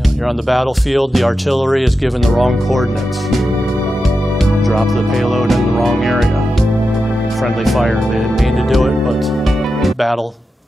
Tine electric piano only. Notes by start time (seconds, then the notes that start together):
2.22 G2 G3 D4 F#4 A#4
2.30 B4
3.30 G3 D4 F#4 G4
3.38 A4
3.68 F#4 D5
3.86 G4 E5
4.05 F#4 D5
4.22 D4 B4
4.40 G#2 G3 D4 E4 B4
4.46 G#3
5.47 G#3 D4 E4 F#4
6.56 A2 A3 E4 G4 C5
7.64 A3 E4 G4 A4
7.73 B4
8.02 C5 A5
8.38 B4 G5
8.56 G4 E5
8.73 D3 A3 D4 F4 C5
8.81 F#4
9.82 A3 D4 F#4 C5